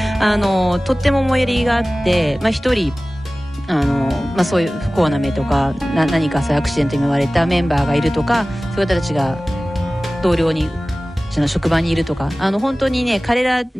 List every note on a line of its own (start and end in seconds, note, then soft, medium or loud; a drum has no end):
0.00 0.46 A3 loud
0.15 0.38 F#4 medium
0.15 kick medium
0.15 closed hi-hat medium
0.29 0.41 F#1 medium
0.43 0.89 F#3 medium
0.43 0.66 E4 medium
0.43 snare loud
0.43 closed hi-hat medium
0.58 0.69 F#1 medium
0.72 0.83 F#1 medium
0.72 1.18 E4 medium
0.72 closed hi-hat medium
0.86 1.42 F#1 medium
0.86 1.02 E3 medium
1.00 1.45 F#3 medium
1.00 closed hi-hat medium
1.28 1.51 C#4 medium
1.28 closed hi-hat medium
1.43 1.59 G3 medium
1.56 1.68 E2 medium
1.56 2.70 A3 loud
1.56 1.80 C#4 medium
1.56 kick medium
1.56 closed hi-hat medium
1.71 1.82 C#2 medium
1.84 1.96 C#2 medium
1.84 2.07 E4 medium
1.84 snare soft
1.84 closed hi-hat medium
1.99 2.21 F#1 medium
2.12 2.36 F#4 medium
2.12 snare loud
2.12 closed hi-hat medium
2.27 2.50 E1 medium
2.41 2.64 C#4 medium
2.41 closed hi-hat medium
2.69 2.92 E4 medium
2.69 kick loud
2.69 snare soft
2.69 closed hi-hat medium
2.84 3.62 C#2 medium
2.97 3.20 E4 medium
2.97 closed hi-hat medium
3.25 3.71 C#4 medium
3.25 snare soft
3.25 closed hi-hat medium
3.54 closed hi-hat medium
3.82 4.05 A#1 loud
3.82 4.41 A#3 loud
3.82 4.05 F4 medium
3.82 kick loud
3.82 closed hi-hat medium
4.10 4.33 G4 medium
4.10 kick medium
4.10 snare soft
4.10 closed hi-hat medium
4.24 4.47 F2 medium
4.38 4.83 G#3 medium
4.38 4.62 F4 medium
4.38 snare medium
4.38 closed hi-hat medium
4.67 5.13 F4 medium
4.67 closed hi-hat medium
4.81 4.93 G#1 medium
4.81 4.98 G3 medium
4.95 5.07 F2 medium
4.95 5.38 G#3 loud
4.95 closed hi-hat medium
5.24 5.69 C#2 medium
5.24 5.47 C#4 medium
5.24 closed hi-hat medium
5.39 5.65 A#3 medium
5.52 5.75 C#4 medium
5.52 kick loud
5.52 closed hi-hat medium
5.80 5.92 G#1 loud
5.80 6.39 C#4 loud
5.80 6.03 D#4 medium
5.80 closed hi-hat medium
6.08 6.20 G#1 medium
6.08 6.31 F4 medium
6.08 snare loud
6.08 closed hi-hat medium
6.36 6.71 C#2 medium
6.36 6.82 A#3 loud
6.36 6.60 C#4 medium
6.36 closed hi-hat medium
6.65 6.88 F4 medium
6.65 kick loud
6.65 closed hi-hat medium
6.79 7.02 A#1 medium
6.79 6.96 G#3 medium
6.93 7.39 A#3 medium
6.93 7.16 F4 medium
6.93 closed hi-hat medium
7.21 7.44 A#1 medium
7.21 7.67 C#4 medium
7.21 snare soft
7.21 closed hi-hat medium
7.37 7.65 C4 medium
7.50 7.72 C#2 medium
7.50 snare soft
7.50 closed hi-hat medium
7.77 8.00 A#1 loud
7.77 8.37 A#3 loud
7.77 8.01 F4 medium
7.77 kick loud
7.77 closed hi-hat medium
8.06 8.29 G4 medium
8.06 kick medium
8.06 snare soft
8.06 closed hi-hat medium
8.20 8.32 A#1 medium
8.34 8.94 G3 medium
8.34 8.57 F4 medium
8.34 snare medium
8.34 closed hi-hat medium
8.49 8.60 A#1 medium
8.62 8.74 A#1 medium
8.62 9.08 F4 medium
8.62 closed hi-hat medium
8.77 9.33 A#1 medium
8.90 11.18 F3 medium
8.90 kick medium
8.90 closed hi-hat medium
9.19 9.42 C#4 medium
9.19 closed hi-hat medium
9.47 9.59 G2 medium
9.47 9.70 C#4 medium
9.47 kick loud
9.47 snare soft
9.47 closed hi-hat medium
9.62 9.73 F2 medium
9.76 9.87 F2 medium
9.76 9.99 D#4 medium
9.76 kick medium
9.76 closed hi-hat medium
9.90 10.12 A#1 medium
10.04 10.27 F4 medium
10.04 snare loud
10.04 closed hi-hat medium
10.19 10.41 G#1 medium
10.32 10.55 C#4 medium
10.32 kick medium
10.32 closed hi-hat medium
10.61 10.83 F4 medium
10.61 kick loud
10.61 closed hi-hat medium
10.75 11.08 F2 medium
10.89 11.12 F4 medium
10.89 kick medium
10.89 closed hi-hat medium
11.17 11.43 G#1 medium
11.17 11.63 C#4 medium
11.17 kick medium
11.17 closed hi-hat medium
11.46 11.71 G1 medium
11.46 snare medium
11.65 snare medium
11.74 11.96 F#1 medium
11.74 12.32 A2 medium
11.74 12.20 C#4 medium
11.74 kick medium
11.74 crash medium
12.02 kick medium
12.02 closed hi-hat medium
12.16 12.39 C#2 medium
12.30 12.74 F#2 medium
12.30 12.53 F#4 medium
12.30 snare medium
12.30 closed hi-hat medium
12.59 12.82 E4 medium
12.59 closed hi-hat medium
12.73 12.84 E1 medium
12.73 12.90 E2 medium
12.87 12.98 C#2 medium
12.87 13.30 F#2 medium
12.87 13.10 C#4 medium
12.87 closed hi-hat medium
13.15 13.31 A1 medium
13.15 13.31 C#4 medium
13.15 snare soft
13.15 closed hi-hat medium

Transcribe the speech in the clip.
あのとっても思いやりがあってまあ一人あのまあ、そういう不幸な目とかな何かそうアクシデントに見舞われたメンバーがいるとかそういう方たちが同僚にの職場にいるとかあの本当にね彼ら